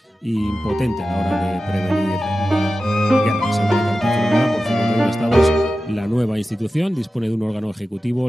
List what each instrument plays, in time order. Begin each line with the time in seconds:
0.38 cello D#2, violin C6
0.69 viola G4, violin A#5
1.00 cello F2, violin F5 G#5
1.30 viola D4
1.60 cello G2, violin D#5 G5
1.90 viola D#4, violin A#5
2.21 cello G2, violin D5 G#5
2.50 viola D#4, violin G5
2.81 cello G#2, violin C5 D#6
3.09 viola C4, violin D6
3.42 cello G#2, violin F5 C6
3.70 viola F4, violin A#5
4.01 cello A#2, violin D#5 G#5
4.31 viola D#4, violin G5
4.65 cello A#2, violin D5 F5
4.98 viola D4
5.31 cello D#2, viola G4, violin A#4 D#5